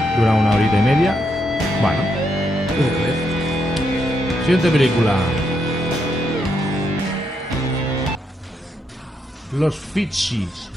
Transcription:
0.00 0.49 E1 medium
0.00 0.41 E2 medium
0.00 1.11 G5 loud
0.50 1.03 B1 medium
0.50 1.04 B2 medium
0.50 1.04 B3 loud
0.50 kick loud
0.50 crash medium
1.06 1.57 E1 medium
1.06 1.49 E2 medium
1.06 1.61 E5 medium
1.59 2.65 G1 medium
1.59 2.66 G2 medium
1.59 2.67 G3 loud
1.59 2.16 E5 loud
1.59 kick loud
1.59 snare loud
1.59 crash medium
2.16 2.71 D5 medium
2.68 3.73 E1 loud
2.68 3.75 E2 medium
2.68 3.75 E3 loud
2.68 3.24 B4 medium
2.68 kick loud
2.68 crash medium
3.26 6.43 B4 medium
3.75 4.27 C2 medium
3.75 4.28 C3 medium
3.75 4.28 C4 medium
3.75 kick loud
3.75 crash medium
4.29 5.34 B1 medium
4.29 5.36 B2 medium
4.29 5.36 B3 medium
4.29 kick loud
4.58 snare soft
4.84 crash medium
5.35 6.41 E1 loud
5.35 6.43 E2 loud
5.35 6.43 E3 loud
5.35 kick loud
5.91 snare loud
5.91 crash medium
6.44 6.95 G1 medium
6.44 6.97 G2 medium
6.44 6.97 G3 loud
6.44 kick loud
6.98 muted distorted electric guitar stroke medium
6.98 muted picked electric bass stroke soft
6.98 crash medium
7.51 8.03 C2 medium
7.51 8.04 C3 medium
7.51 8.05 C4 loud
7.51 kick loud
8.06 8.15 E1 medium
8.06 8.15 E2 medium
8.06 8.15 E3 medium
8.06 8.15 A5 loud
8.06 kick loud
8.06 crash medium

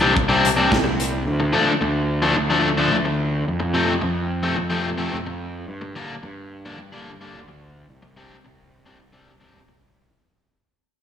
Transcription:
0.00 0.12 C2 medium
0.00 0.14 C3 medium
0.00 0.14 G3 medium
0.00 0.14 C4 medium
0.00 0.14 D4 medium
0.15 0.67 C2 medium
0.15 muted overdriven electric guitar stroke soft
0.15 kick loud
0.29 0.48 C3 medium
0.29 0.47 G3 medium
0.29 0.47 C4 medium
0.29 0.47 D4 medium
0.45 closed hi-hat medium
0.56 0.75 C3 medium
0.56 0.75 G3 medium
0.56 0.75 C4 medium
0.56 0.75 D4 medium
0.72 1.22 C2 medium
0.72 kick medium
0.72 snare loud
0.84 muted overdriven electric guitar stroke soft
1.00 closed hi-hat medium
1.25 1.51 D2 medium
1.40 muted overdriven electric guitar stroke soft
1.53 1.71 D3 medium
1.53 1.71 F3 medium
1.53 1.72 A3 medium
1.53 1.72 D4 medium
1.81 2.32 D2 medium
1.81 muted overdriven electric guitar stroke soft
2.22 2.35 D3 medium
2.22 2.36 F3 medium
2.22 2.36 A3 medium
2.22 2.36 D4 medium
2.36 2.88 D2 medium
2.36 muted overdriven electric guitar stroke soft
2.50 2.69 D3 medium
2.50 2.68 F3 medium
2.50 2.68 A3 medium
2.50 2.68 D4 medium
2.77 2.96 D3 medium
2.77 2.96 F3 medium
2.77 2.96 A3 medium
2.77 2.95 D4 medium
2.92 3.43 D2 medium
3.05 muted overdriven electric guitar stroke soft
3.48 3.99 F2 medium
3.60 muted overdriven electric guitar stroke soft
3.74 3.92 C3 medium
3.74 3.92 F3 medium
3.74 3.92 A3 medium
3.74 3.93 C4 medium
4.01 4.54 F2 medium
4.01 muted overdriven electric guitar stroke soft
4.43 4.56 C3 medium
4.43 4.56 F3 medium
4.43 4.56 A3 medium
4.43 4.57 C4 medium
4.57 5.09 F2 medium
4.57 muted overdriven electric guitar stroke soft
4.70 4.89 C3 medium
4.70 4.89 F3 medium
4.70 4.89 A3 medium
4.70 4.88 C4 medium
4.98 5.17 C3 medium
4.98 5.16 F3 medium
4.98 5.16 A3 medium
4.98 5.16 C4 medium
5.13 5.64 F2 medium
5.26 muted overdriven electric guitar stroke soft
5.68 5.93 G2 medium
5.81 muted overdriven electric guitar stroke soft
5.96 6.13 D3 medium
5.96 6.13 G3 medium
5.96 6.14 A#3 medium
5.96 6.14 D4 medium
6.23 6.74 G2 medium
6.23 muted overdriven electric guitar stroke soft
6.66 6.78 D3 medium
6.66 6.78 G3 medium
6.66 6.79 A#3 medium
6.66 6.79 D4 medium
6.78 7.35 G2 medium
6.78 muted overdriven electric guitar stroke soft
6.92 7.11 D3 medium
6.92 7.11 G3 medium
6.92 7.10 A#3 medium
6.92 7.10 D4 medium
7.21 7.39 D3 medium
7.21 7.39 G3 medium
7.21 7.38 A#3 medium
7.21 7.38 D4 medium
7.34 7.85 D2 medium
7.48 muted overdriven electric guitar stroke soft
7.89 8.40 C2 medium
8.02 muted overdriven electric guitar stroke soft
8.17 8.35 C3 medium
8.17 8.35 G3 medium
8.17 8.35 C4 medium
8.17 8.35 D4 medium
8.45 8.96 C2 medium
8.45 muted overdriven electric guitar stroke soft
8.86 8.99 C3 medium
8.86 8.99 G3 medium
8.86 8.99 C4 medium
8.86 8.99 D4 medium
9.00 9.51 C2 medium
9.00 muted overdriven electric guitar stroke soft
9.13 9.31 C3 medium
9.13 9.31 G3 medium
9.13 9.31 C4 medium
9.13 9.31 D4 medium
9.40 9.59 C3 medium
9.40 9.59 G3 medium
9.40 9.59 C4 medium
9.40 9.59 D4 medium
9.55 10.06 C2 medium
9.68 muted overdriven electric guitar stroke soft

